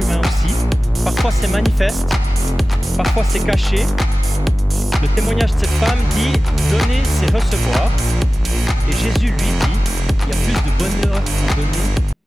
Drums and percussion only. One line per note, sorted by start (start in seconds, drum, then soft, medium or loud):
0.01 open hi-hat loud
0.13 closed hi-hat soft
0.25 kick loud
0.25 clap loud
0.25 closed hi-hat medium
0.37 closed hi-hat soft
0.48 open hi-hat loud
0.60 closed hi-hat soft
0.72 kick loud
0.72 closed hi-hat medium
0.83 closed hi-hat soft
0.95 open hi-hat loud
1.07 open hi-hat medium
1.19 kick loud
1.19 clap loud
1.31 closed hi-hat soft
1.42 open hi-hat loud
1.54 closed hi-hat soft
1.66 kick loud
1.66 closed hi-hat medium
1.77 closed hi-hat soft
1.89 open hi-hat loud
2.01 closed hi-hat soft
2.12 kick loud
2.12 clap loud
2.12 closed hi-hat medium
2.24 closed hi-hat soft
2.36 open hi-hat loud
2.48 closed hi-hat soft
2.59 kick loud
2.59 closed hi-hat medium
2.71 clap soft
2.71 closed hi-hat soft
2.83 open hi-hat loud
2.95 closed hi-hat soft
3.06 kick loud
3.06 clap loud
3.06 closed hi-hat medium
3.18 closed hi-hat soft
3.30 open hi-hat loud
3.41 closed hi-hat soft
3.53 kick loud
3.53 closed hi-hat medium
3.65 clap soft
3.65 closed hi-hat soft
3.76 open hi-hat loud
3.88 closed hi-hat soft
4.00 kick loud
4.00 clap loud
4.00 closed hi-hat medium
4.12 closed hi-hat soft
4.23 open hi-hat loud
4.35 closed hi-hat soft
4.47 kick loud
4.47 closed hi-hat medium
4.59 closed hi-hat soft
4.70 open hi-hat loud
4.82 open hi-hat medium
4.94 kick loud
4.94 clap loud
4.94 closed hi-hat medium
5.06 closed hi-hat soft
5.17 open hi-hat loud
5.29 closed hi-hat soft
5.41 kick loud
5.41 closed hi-hat medium
5.52 closed hi-hat soft
5.64 open hi-hat loud
5.64 ride medium
5.76 closed hi-hat soft
5.87 kick loud
5.87 clap loud
5.87 closed hi-hat medium
5.99 closed hi-hat soft
6.11 open hi-hat loud
6.11 ride medium
6.23 closed hi-hat soft
6.34 kick loud
6.34 closed hi-hat medium
6.46 clap soft
6.46 closed hi-hat soft
6.58 open hi-hat loud
6.58 ride medium
6.70 closed hi-hat soft
6.81 kick loud
6.81 clap loud
6.81 closed hi-hat medium
6.93 closed hi-hat soft
7.05 open hi-hat loud
7.05 ride medium
7.16 closed hi-hat soft
7.28 kick loud
7.28 closed hi-hat medium
7.40 clap soft
7.40 closed hi-hat soft
7.51 open hi-hat loud
7.51 ride medium
7.63 closed hi-hat soft
7.75 kick loud
7.75 clap loud
7.75 closed hi-hat medium
7.87 closed hi-hat soft
7.98 open hi-hat loud
7.98 ride medium
8.10 closed hi-hat soft
8.22 kick loud
8.22 closed hi-hat medium
8.33 closed hi-hat soft
8.45 open hi-hat loud
8.45 ride medium
8.57 open hi-hat medium
8.69 kick loud
8.69 clap loud
8.69 closed hi-hat medium
8.80 closed hi-hat soft
8.92 open hi-hat loud
8.92 ride medium
9.04 closed hi-hat soft
9.15 kick loud
9.15 closed hi-hat medium
9.27 closed hi-hat soft
9.39 open hi-hat loud
9.39 ride medium
9.51 closed hi-hat soft
9.62 kick loud
9.62 clap loud
9.62 closed hi-hat medium
9.74 closed hi-hat soft
9.86 open hi-hat loud
9.86 ride medium
9.98 closed hi-hat soft
10.09 kick loud
10.09 closed hi-hat medium
10.21 clap soft
10.21 closed hi-hat soft
10.33 open hi-hat loud
10.33 ride medium
10.44 closed hi-hat soft
10.56 kick loud
10.56 clap loud
10.56 closed hi-hat medium
10.68 closed hi-hat soft
10.80 open hi-hat loud
10.80 ride medium
10.91 closed hi-hat soft
11.03 kick loud
11.03 closed hi-hat medium
11.15 clap soft
11.15 closed hi-hat soft
11.26 open hi-hat loud
11.26 ride medium
11.38 closed hi-hat soft
11.50 kick loud
11.50 clap loud
11.50 closed hi-hat medium
11.62 closed hi-hat soft
11.73 open hi-hat loud
11.73 ride medium
11.85 closed hi-hat soft
11.97 kick loud
11.97 closed hi-hat medium
12.08 closed hi-hat soft